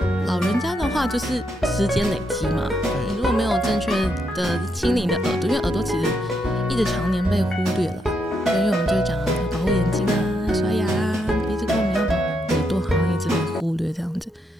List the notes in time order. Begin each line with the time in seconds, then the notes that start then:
Already playing: A#4 C#5
0.00 F#2 C#3 F#3 A#3 C#4 F#4, brush sweep, kick
0.41 C#3 F#3 A#3 C#4 F#4 D5, snare, hi-hat pedal
0.54 A4
0.69 F#4
0.82 C#2 C#3 F#3 A#3 C#4 D#4 F#4 D5, brush sweep, kick
0.97 A4
1.10 F#4
1.22 C#3 F#3 A#3 C#4 F#4, snare, hi-hat pedal
1.48 snare
1.62 B1 F#3 B3 C#4 D#4 F#4 B4 C#5 D#5, brush sweep, kick
1.88 F#4 C#5
2.02 B3 D#4 F#4 C#5, snare, hi-hat pedal
2.29 G#4 B4
2.42 F#1 F#3 B3 C#4 D#4 F#4 G#4 C#5, brush sweep, kick
2.70 F#4 A#4
2.82 B3 D#4 F#4 B4 C#5, snare, hi-hat pedal
3.08 snare
3.23 C#2 C#3 G#3 B3 C#4 F4 G#4 C#5, brush sweep, kick
3.49 C#5 F5
3.63 C#3 G#3 B3 F4 G#4, snare, hi-hat pedal
3.88 G#3 B3 C#4 F4 D#5, snare
4.03 D#2 C#3 G#3 B3 F4 G#4 B4, brush sweep, kick
4.28 G#4
4.43 F2 C#3 G#3 B3 F4 G#4, snare, hi-hat pedal
4.83 F#2 C#3 E3 A#3 C#4 F#4, brush sweep, kick
5.08 F#4 A#4
5.23 C#3 E3 A#3 C#4 F#4, snare, hi-hat pedal
5.49 E4 G#4, snare
5.64 G#1 C#3 E3 A#3 C#4 F#4, brush sweep, kick
5.89 E4 G#4
6.03 A#1 C#3 E3 A#3 C#4 F#4 A#4, snare, hi-hat pedal
6.29 F#4 B4, snare
6.44 B1 B2 F#3 A#3 B3 D#4 F#4, brush sweep, kick
6.84 B2 F#3 A#3 D#4 F#4 D5, snare, hi-hat pedal
7.12 B4
7.25 F#2 B2 F#3 A#3 D#4 F#4, brush sweep, kick
7.51 F#5
7.65 B2 F#3 A#3 B3 D#4 F#4 F#5, snare, hi-hat pedal
8.05 E2 E3 B3 D#4 E4 G#4, brush sweep, kick
8.31 G#3 B3 D#4 E4 F#4
8.45 E3 B3 D#4 G#4 B4 E5, snare, hi-hat pedal
8.72 B4 D#5, snare
8.86 B1 E3 B3 D#4 G#4 B4 E5, brush sweep, kick
9.26 E3 B3 D#4 G#4 B4, snare, hi-hat pedal
9.51 snare
9.66 B1 B2 D#3 F#3 B3 D#4 F#4 G#4 A#4, brush sweep, kick
9.92 G#3 B3 C#4 D#4 F#4
10.07 B2 D#3 F#3 B3 D#4 G#4, snare, hi-hat pedal
10.47 F#2 B2 D#3 F#3 B3 D#4 F#4 G#4, brush sweep, kick
10.87 B2 D#3 F#3 B3 D#4 G#4, snare, hi-hat pedal
11.13 snare
11.27 C#2 C#3 E3 B3 C#4 E4 G#4, brush sweep, kick
11.68 C#3 E3 F#3 B3 C#4 D#4 E4 G#4 C#5 E5, snare, hi-hat pedal
11.93 B4 D#5, snare
12.08 D#2 C#3 E3 B3 C#4 G#4 C#5 E5, brush sweep, kick
12.48 E2 C#3 E3 B3 C#4 G#4 B4, snare, hi-hat pedal
12.88 F#2 C#3 E3 A#3 C#4 F#4 A#4, brush sweep, kick
13.29 C#3 E3 A#3 C#4 E4 F#4 G#4, snare, hi-hat pedal
13.54 F#3 A#3 C#4 E4 F#4